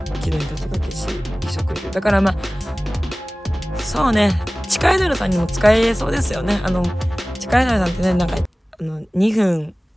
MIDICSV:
0, 0, Header, 1, 4, 480
1, 0, Start_track
1, 0, Key_signature, -4, "minor"
1, 0, Tempo, 338983
1, 1049, Time_signature, 4, 2, 24, 8
1, 11971, End_track
2, 0, Start_track
2, 0, Title_t, "Ambient pad"
2, 0, Program_c, 0, 92
2, 0, Note_on_c, 0, 65, 82
2, 0, Note_on_c, 0, 72, 73
2, 0, Note_on_c, 0, 79, 88
2, 1018, Note_off_c, 0, 79, 0
2, 1049, Note_on_c, 0, 80, 90
2, 8697, Note_off_c, 0, 80, 0
2, 8729, Note_on_c, 0, 80, 91
2, 11971, Note_off_c, 0, 65, 0
2, 11971, Note_off_c, 0, 72, 0
2, 11971, Note_off_c, 0, 80, 0
2, 11971, End_track
3, 0, Start_track
3, 0, Title_t, "Wobble bass"
3, 0, Program_c, 1, 39
3, 89, Note_on_c, 1, 31, 99
3, 790, Note_off_c, 1, 31, 0
3, 810, Note_on_c, 1, 29, 100
3, 1031, Note_off_c, 1, 29, 0
3, 1050, Note_on_c, 1, 29, 97
3, 1271, Note_off_c, 1, 29, 0
3, 1290, Note_on_c, 1, 32, 101
3, 1750, Note_off_c, 1, 32, 0
3, 1770, Note_on_c, 1, 29, 98
3, 1991, Note_off_c, 1, 29, 0
3, 2010, Note_on_c, 1, 41, 101
3, 2471, Note_off_c, 1, 41, 0
3, 2490, Note_on_c, 1, 36, 101
3, 3191, Note_off_c, 1, 36, 0
3, 3210, Note_on_c, 1, 32, 102
3, 3671, Note_off_c, 1, 32, 0
3, 3688, Note_on_c, 1, 36, 100
3, 3910, Note_off_c, 1, 36, 0
3, 3929, Note_on_c, 1, 31, 101
3, 4390, Note_off_c, 1, 31, 0
3, 4889, Note_on_c, 1, 29, 99
3, 5110, Note_off_c, 1, 29, 0
3, 5129, Note_on_c, 1, 32, 103
3, 5590, Note_off_c, 1, 32, 0
3, 5608, Note_on_c, 1, 29, 99
3, 5830, Note_off_c, 1, 29, 0
3, 5849, Note_on_c, 1, 41, 97
3, 6310, Note_off_c, 1, 41, 0
3, 6329, Note_on_c, 1, 36, 99
3, 7030, Note_off_c, 1, 36, 0
3, 7049, Note_on_c, 1, 32, 98
3, 7510, Note_off_c, 1, 32, 0
3, 7529, Note_on_c, 1, 36, 100
3, 7750, Note_off_c, 1, 36, 0
3, 7770, Note_on_c, 1, 29, 103
3, 8711, Note_off_c, 1, 29, 0
3, 8729, Note_on_c, 1, 29, 97
3, 8951, Note_off_c, 1, 29, 0
3, 8969, Note_on_c, 1, 32, 100
3, 9430, Note_off_c, 1, 32, 0
3, 9450, Note_on_c, 1, 29, 99
3, 9671, Note_off_c, 1, 29, 0
3, 9688, Note_on_c, 1, 41, 100
3, 10150, Note_off_c, 1, 41, 0
3, 10169, Note_on_c, 1, 36, 99
3, 10870, Note_off_c, 1, 36, 0
3, 10890, Note_on_c, 1, 32, 98
3, 11351, Note_off_c, 1, 32, 0
3, 11370, Note_on_c, 1, 36, 98
3, 11591, Note_off_c, 1, 36, 0
3, 11611, Note_on_c, 1, 31, 99
3, 11971, Note_off_c, 1, 31, 0
3, 11971, End_track
4, 0, Start_track
4, 0, Title_t, "Drums"
4, 89, Note_on_c, 9, 42, 75
4, 209, Note_on_c, 9, 40, 49
4, 231, Note_off_c, 9, 42, 0
4, 330, Note_on_c, 9, 36, 118
4, 330, Note_on_c, 9, 42, 86
4, 351, Note_off_c, 9, 40, 0
4, 450, Note_on_c, 9, 40, 55
4, 471, Note_off_c, 9, 42, 0
4, 472, Note_off_c, 9, 36, 0
4, 569, Note_on_c, 9, 38, 127
4, 569, Note_on_c, 9, 42, 78
4, 591, Note_off_c, 9, 40, 0
4, 711, Note_off_c, 9, 38, 0
4, 711, Note_off_c, 9, 42, 0
4, 810, Note_on_c, 9, 42, 88
4, 951, Note_off_c, 9, 42, 0
4, 1050, Note_on_c, 9, 42, 76
4, 1051, Note_on_c, 9, 36, 122
4, 1171, Note_on_c, 9, 40, 34
4, 1192, Note_off_c, 9, 36, 0
4, 1192, Note_off_c, 9, 42, 0
4, 1291, Note_on_c, 9, 42, 90
4, 1313, Note_off_c, 9, 40, 0
4, 1432, Note_off_c, 9, 42, 0
4, 1532, Note_on_c, 9, 38, 126
4, 1532, Note_on_c, 9, 42, 80
4, 1673, Note_off_c, 9, 38, 0
4, 1673, Note_off_c, 9, 42, 0
4, 1771, Note_on_c, 9, 40, 48
4, 1771, Note_on_c, 9, 42, 93
4, 1913, Note_off_c, 9, 40, 0
4, 1913, Note_off_c, 9, 42, 0
4, 2011, Note_on_c, 9, 40, 34
4, 2011, Note_on_c, 9, 42, 76
4, 2153, Note_off_c, 9, 40, 0
4, 2153, Note_off_c, 9, 42, 0
4, 2250, Note_on_c, 9, 36, 112
4, 2252, Note_on_c, 9, 42, 91
4, 2392, Note_off_c, 9, 36, 0
4, 2393, Note_off_c, 9, 42, 0
4, 2491, Note_on_c, 9, 38, 123
4, 2491, Note_on_c, 9, 42, 78
4, 2611, Note_on_c, 9, 40, 31
4, 2632, Note_off_c, 9, 38, 0
4, 2632, Note_off_c, 9, 42, 0
4, 2730, Note_on_c, 9, 42, 90
4, 2752, Note_off_c, 9, 40, 0
4, 2872, Note_off_c, 9, 42, 0
4, 2970, Note_on_c, 9, 36, 117
4, 2970, Note_on_c, 9, 42, 79
4, 3090, Note_on_c, 9, 40, 35
4, 3112, Note_off_c, 9, 36, 0
4, 3112, Note_off_c, 9, 42, 0
4, 3210, Note_on_c, 9, 36, 61
4, 3211, Note_on_c, 9, 42, 92
4, 3231, Note_off_c, 9, 40, 0
4, 3352, Note_off_c, 9, 36, 0
4, 3353, Note_off_c, 9, 42, 0
4, 3450, Note_on_c, 9, 38, 117
4, 3450, Note_on_c, 9, 42, 84
4, 3592, Note_off_c, 9, 38, 0
4, 3592, Note_off_c, 9, 42, 0
4, 3691, Note_on_c, 9, 46, 88
4, 3833, Note_off_c, 9, 46, 0
4, 3931, Note_on_c, 9, 42, 80
4, 4051, Note_on_c, 9, 40, 46
4, 4072, Note_off_c, 9, 42, 0
4, 4170, Note_on_c, 9, 36, 108
4, 4171, Note_on_c, 9, 42, 94
4, 4193, Note_off_c, 9, 40, 0
4, 4291, Note_on_c, 9, 40, 53
4, 4311, Note_off_c, 9, 36, 0
4, 4312, Note_off_c, 9, 42, 0
4, 4410, Note_on_c, 9, 38, 122
4, 4410, Note_on_c, 9, 42, 80
4, 4432, Note_off_c, 9, 40, 0
4, 4552, Note_off_c, 9, 38, 0
4, 4552, Note_off_c, 9, 42, 0
4, 4650, Note_on_c, 9, 42, 92
4, 4792, Note_off_c, 9, 42, 0
4, 4889, Note_on_c, 9, 36, 114
4, 4889, Note_on_c, 9, 42, 85
4, 5010, Note_on_c, 9, 40, 35
4, 5031, Note_off_c, 9, 36, 0
4, 5031, Note_off_c, 9, 42, 0
4, 5130, Note_on_c, 9, 42, 95
4, 5151, Note_off_c, 9, 40, 0
4, 5272, Note_off_c, 9, 42, 0
4, 5370, Note_on_c, 9, 38, 117
4, 5370, Note_on_c, 9, 42, 84
4, 5511, Note_off_c, 9, 38, 0
4, 5511, Note_off_c, 9, 42, 0
4, 5609, Note_on_c, 9, 40, 50
4, 5609, Note_on_c, 9, 42, 99
4, 5751, Note_off_c, 9, 40, 0
4, 5751, Note_off_c, 9, 42, 0
4, 5850, Note_on_c, 9, 40, 35
4, 5850, Note_on_c, 9, 42, 83
4, 5992, Note_off_c, 9, 40, 0
4, 5992, Note_off_c, 9, 42, 0
4, 6090, Note_on_c, 9, 36, 106
4, 6090, Note_on_c, 9, 42, 96
4, 6231, Note_off_c, 9, 36, 0
4, 6232, Note_off_c, 9, 42, 0
4, 6331, Note_on_c, 9, 38, 119
4, 6331, Note_on_c, 9, 42, 83
4, 6450, Note_on_c, 9, 40, 34
4, 6472, Note_off_c, 9, 38, 0
4, 6472, Note_off_c, 9, 42, 0
4, 6569, Note_on_c, 9, 42, 96
4, 6591, Note_off_c, 9, 40, 0
4, 6710, Note_off_c, 9, 42, 0
4, 6809, Note_on_c, 9, 42, 83
4, 6810, Note_on_c, 9, 36, 118
4, 6930, Note_on_c, 9, 40, 36
4, 6951, Note_off_c, 9, 36, 0
4, 6951, Note_off_c, 9, 42, 0
4, 7050, Note_on_c, 9, 36, 60
4, 7050, Note_on_c, 9, 42, 96
4, 7072, Note_off_c, 9, 40, 0
4, 7191, Note_off_c, 9, 36, 0
4, 7192, Note_off_c, 9, 42, 0
4, 7290, Note_on_c, 9, 38, 119
4, 7290, Note_on_c, 9, 42, 87
4, 7431, Note_off_c, 9, 38, 0
4, 7431, Note_off_c, 9, 42, 0
4, 7530, Note_on_c, 9, 46, 85
4, 7671, Note_off_c, 9, 46, 0
4, 7770, Note_on_c, 9, 42, 84
4, 7891, Note_on_c, 9, 40, 51
4, 7912, Note_off_c, 9, 42, 0
4, 8010, Note_on_c, 9, 36, 110
4, 8011, Note_on_c, 9, 42, 96
4, 8032, Note_off_c, 9, 40, 0
4, 8131, Note_on_c, 9, 38, 36
4, 8131, Note_on_c, 9, 40, 58
4, 8151, Note_off_c, 9, 36, 0
4, 8152, Note_off_c, 9, 42, 0
4, 8251, Note_off_c, 9, 38, 0
4, 8251, Note_on_c, 9, 38, 120
4, 8251, Note_on_c, 9, 42, 86
4, 8272, Note_off_c, 9, 40, 0
4, 8392, Note_off_c, 9, 38, 0
4, 8392, Note_off_c, 9, 42, 0
4, 8490, Note_on_c, 9, 42, 100
4, 8632, Note_off_c, 9, 42, 0
4, 8730, Note_on_c, 9, 36, 121
4, 8731, Note_on_c, 9, 42, 85
4, 8851, Note_on_c, 9, 40, 36
4, 8872, Note_off_c, 9, 36, 0
4, 8873, Note_off_c, 9, 42, 0
4, 8971, Note_on_c, 9, 42, 99
4, 8993, Note_off_c, 9, 40, 0
4, 9112, Note_off_c, 9, 42, 0
4, 9211, Note_on_c, 9, 38, 124
4, 9211, Note_on_c, 9, 42, 88
4, 9352, Note_off_c, 9, 38, 0
4, 9352, Note_off_c, 9, 42, 0
4, 9452, Note_on_c, 9, 40, 54
4, 9452, Note_on_c, 9, 42, 101
4, 9593, Note_off_c, 9, 40, 0
4, 9593, Note_off_c, 9, 42, 0
4, 9691, Note_on_c, 9, 40, 38
4, 9691, Note_on_c, 9, 42, 83
4, 9833, Note_off_c, 9, 40, 0
4, 9833, Note_off_c, 9, 42, 0
4, 9930, Note_on_c, 9, 36, 113
4, 9931, Note_on_c, 9, 42, 97
4, 10072, Note_off_c, 9, 36, 0
4, 10073, Note_off_c, 9, 42, 0
4, 10171, Note_on_c, 9, 38, 119
4, 10171, Note_on_c, 9, 42, 86
4, 10292, Note_on_c, 9, 40, 35
4, 10313, Note_off_c, 9, 38, 0
4, 10313, Note_off_c, 9, 42, 0
4, 10411, Note_on_c, 9, 42, 100
4, 10433, Note_off_c, 9, 40, 0
4, 10553, Note_off_c, 9, 42, 0
4, 10650, Note_on_c, 9, 36, 127
4, 10651, Note_on_c, 9, 42, 81
4, 10772, Note_on_c, 9, 40, 38
4, 10792, Note_off_c, 9, 36, 0
4, 10793, Note_off_c, 9, 42, 0
4, 10890, Note_on_c, 9, 36, 63
4, 10891, Note_on_c, 9, 42, 95
4, 10914, Note_off_c, 9, 40, 0
4, 11032, Note_off_c, 9, 36, 0
4, 11033, Note_off_c, 9, 42, 0
4, 11131, Note_on_c, 9, 38, 127
4, 11131, Note_on_c, 9, 42, 84
4, 11273, Note_off_c, 9, 38, 0
4, 11273, Note_off_c, 9, 42, 0
4, 11371, Note_on_c, 9, 46, 80
4, 11513, Note_off_c, 9, 46, 0
4, 11610, Note_on_c, 9, 42, 81
4, 11730, Note_on_c, 9, 40, 52
4, 11752, Note_off_c, 9, 42, 0
4, 11850, Note_on_c, 9, 36, 111
4, 11850, Note_on_c, 9, 42, 93
4, 11872, Note_off_c, 9, 40, 0
4, 11971, Note_off_c, 9, 36, 0
4, 11971, Note_off_c, 9, 42, 0
4, 11971, End_track
0, 0, End_of_file